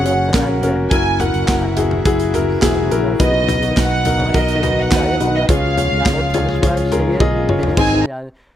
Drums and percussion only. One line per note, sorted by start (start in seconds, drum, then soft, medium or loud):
0.06 closed hi-hat medium
0.34 kick medium
0.34 snare loud
0.34 clap medium
0.34 closed hi-hat medium
0.63 closed hi-hat medium
0.91 kick loud
0.91 closed hi-hat medium
1.20 closed hi-hat medium
1.20 floor tom medium
1.34 closed hi-hat soft
1.48 kick loud
1.48 snare medium
1.48 clap medium
1.48 closed hi-hat medium
1.77 closed hi-hat medium
1.77 floor tom medium
1.91 floor tom medium
2.05 kick loud
2.05 closed hi-hat medium
2.20 closed hi-hat soft
2.34 closed hi-hat medium
2.34 floor tom medium
2.62 kick loud
2.62 snare loud
2.62 clap medium
2.62 closed hi-hat medium
2.91 closed hi-hat medium
3.20 kick loud
3.20 closed hi-hat medium
3.49 closed hi-hat medium
3.49 floor tom medium
3.63 closed hi-hat soft
3.77 kick loud
3.77 snare loud
3.77 clap medium
3.77 closed hi-hat medium
4.05 closed hi-hat medium
4.05 floor tom medium
4.20 floor tom medium
4.34 kick loud
4.34 closed hi-hat medium
4.49 closed hi-hat medium
4.63 closed hi-hat medium
4.63 floor tom medium
4.92 kick loud
4.92 snare loud
4.92 clap medium
4.92 closed hi-hat loud
5.20 closed hi-hat medium
5.49 kick loud
5.49 closed hi-hat medium
5.78 closed hi-hat medium
5.78 floor tom medium
6.06 kick loud
6.06 snare loud
6.06 clap medium
6.06 closed hi-hat medium
6.34 closed hi-hat medium
6.34 floor tom medium
6.49 floor tom medium
6.63 kick loud
6.63 closed hi-hat medium
6.77 closed hi-hat soft
6.92 closed hi-hat medium
6.92 floor tom medium
7.20 kick loud
7.20 high tom medium
7.49 mid tom medium
7.63 floor tom medium
7.77 kick loud
7.77 crash loud